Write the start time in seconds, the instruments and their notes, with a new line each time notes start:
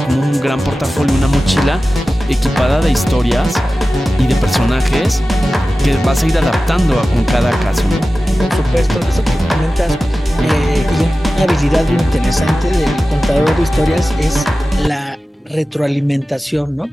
Already playing: string section E3 D4 G4, ambient pad B3 E4 B4 C#5
0.09 acid bass E2, shaker
0.22 cross-stick, shaker
0.33 shaker
0.47 cross-stick, shaker
0.59 acid bass F#2, shaker
0.71 acid bass E3, cross-stick, shaker
0.83 acid bass E2, shaker
0.96 acid bass E2, cross-stick, shaker
1.08 acid bass F#2, string section E3 A3 F#4, kick, closed hi-hat, crash, ride, impact
1.21 acid bass F#2, closed hi-hat
1.33 sub bass F#1, acid bass C#3, cross-stick, snare, open hi-hat, low conga
1.46 acid bass F#2, closed hi-hat, low conga
1.58 acid bass F#3, kick, cross-stick, clap, closed hi-hat, ride
1.83 sub bass F#1, open hi-hat
1.96 acid bass E3, closed hi-hat
2.07 acid bass F#2, kick, closed hi-hat, ride
2.21 cross-stick, snare, closed hi-hat
2.32 sub bass F#1, open hi-hat
2.45 acid bass C#3, cross-stick, closed hi-hat
2.57 acid bass F#2, kick, clap, closed hi-hat, ride
2.70 acid bass F#2, cross-stick, closed hi-hat
2.82 sub bass F#1, acid bass C#3, open hi-hat, low conga
2.95 acid bass F#2, cross-stick, closed hi-hat
3.07 acid bass F#3, kick, closed hi-hat, ride
3.20 closed hi-hat
3.31 sub bass F#1, cross-stick, snare, open hi-hat, low conga
3.44 acid bass E3, closed hi-hat, low conga
3.56 acid bass F#2, kick, cross-stick, clap, closed hi-hat, ride
3.69 closed hi-hat
3.81 sub bass F#1, cross-stick, snare, open hi-hat
3.94 acid bass C#3, closed hi-hat
4.06 acid bass F#2, kick, closed hi-hat, ride
4.19 acid bass F#2, cross-stick, closed hi-hat
4.31 sub bass F#1, acid bass C#3, open hi-hat, low conga
4.44 acid bass F#2, cross-stick, closed hi-hat, low conga
4.55 acid bass F#3, kick, clap, closed hi-hat, ride
4.68 cross-stick, closed hi-hat
4.80 sub bass F#1, open hi-hat
4.93 acid bass E3, cross-stick, snare, closed hi-hat
5.05 acid bass F#2, kick, closed hi-hat, ride
5.18 closed hi-hat
5.30 sub bass F#1, cross-stick, snare, open hi-hat, low conga
5.43 acid bass C#3, closed hi-hat, low conga
5.54 acid bass F#2, kick, cross-stick, clap, closed hi-hat, ride
5.68 acid bass F#2
5.79 sub bass F#1, acid bass C#3, open hi-hat
5.92 acid bass F#2, closed hi-hat
6.04 acid bass F#3, kick, closed hi-hat, ride
6.17 cross-stick, snare, closed hi-hat
6.29 sub bass F#1, open hi-hat
6.42 acid bass E3, cross-stick, closed hi-hat
6.53 acid bass F#2, kick, clap, closed hi-hat, ride
6.67 cross-stick, closed hi-hat
6.78 sub bass F#1, open hi-hat, low conga
6.91 acid bass C#3, cross-stick, closed hi-hat
7.03 acid bass F#2, kick, closed hi-hat, ride
7.16 acid bass F#2, closed hi-hat
7.28 sub bass F#1, acid bass C#3, cross-stick, snare, open hi-hat, low conga
7.41 acid bass F#2, closed hi-hat, low conga
7.52 acid bass F#3, kick, cross-stick, clap, closed hi-hat, ride
7.66 closed hi-hat
7.78 sub bass F#1, cross-stick, snare, open hi-hat
7.91 acid bass E3, closed hi-hat
8.02 acid bass F#2, kick, closed hi-hat, ride
8.15 cross-stick, closed hi-hat
8.27 sub bass F#1, open hi-hat, low conga
8.40 acid bass F#3, cross-stick, closed hi-hat, low conga
8.51 acid bass F#3, kick, clap, closed hi-hat, ride
8.65 acid bass B2, cross-stick, closed hi-hat
8.77 sub bass F#1, acid bass E2, open hi-hat
8.90 acid bass A2, cross-stick, snare, closed hi-hat
9.02 acid bass E2, string section D4 G4, kick, closed hi-hat, ride
9.15 acid bass E2, closed hi-hat
9.26 sub bass E1, acid bass B2, cross-stick, snare, open hi-hat, low conga
9.39 acid bass E2, closed hi-hat, low conga
9.51 acid bass E3, kick, cross-stick, clap, closed hi-hat, ride
9.76 sub bass E1, open hi-hat
9.89 acid bass D3, closed hi-hat
10.01 acid bass E2, kick, closed hi-hat, ride
10.14 cross-stick, snare, closed hi-hat
10.26 sub bass E1, open hi-hat
10.39 acid bass B2, cross-stick, closed hi-hat
10.50 acid bass E2, kick, clap, closed hi-hat, ride
10.63 acid bass E2, cross-stick, closed hi-hat
10.75 sub bass E1, acid bass B2, open hi-hat, low conga
10.88 acid bass E2, cross-stick, closed hi-hat
11.00 acid bass E3, kick, closed hi-hat, ride
11.13 closed hi-hat
11.25 sub bass E1, cross-stick, snare, open hi-hat, low conga
11.38 acid bass D3, closed hi-hat, low conga
11.49 acid bass E2, kick, cross-stick, clap, closed hi-hat, ride
11.63 closed hi-hat
11.74 sub bass E1, cross-stick, snare, open hi-hat
11.87 acid bass B2, closed hi-hat
11.99 acid bass E2, kick, closed hi-hat, ride
12.12 acid bass E2, cross-stick, closed hi-hat
12.24 sub bass E1, acid bass B2, open hi-hat, low conga
12.37 acid bass E2, cross-stick, closed hi-hat, low conga
12.48 acid bass E3, kick, clap, closed hi-hat, ride
12.62 cross-stick, closed hi-hat
12.73 sub bass E1, open hi-hat
12.86 acid bass D3, cross-stick, snare, closed hi-hat
12.98 acid bass E2, string section C#4, kick, closed hi-hat, ride
13.11 closed hi-hat
13.23 sub bass E1, cross-stick, snare, open hi-hat, low conga
13.36 acid bass B2, closed hi-hat, low conga
13.47 acid bass E2, kick, cross-stick, clap, closed hi-hat, ride
13.61 acid bass E2
13.73 sub bass E1, acid bass B2, open hi-hat
13.86 acid bass E2, closed hi-hat
13.98 acid bass E3, kick, closed hi-hat, ride
14.10 cross-stick, snare, closed hi-hat
14.22 sub bass E1, open hi-hat
14.35 acid bass D3, cross-stick, closed hi-hat
14.47 acid bass E2, kick, clap, closed hi-hat, ride
14.60 cross-stick, closed hi-hat
14.72 sub bass E1, open hi-hat, low conga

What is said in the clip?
como un gran portafolio, una mochila equipada de historias y de personajes que vas a ir adaptando a- con cada caso, ¿no? Por supuesto, eso que comentas eh, y una habilidad interesante del contador de historias es la retroalimentación, ¿no?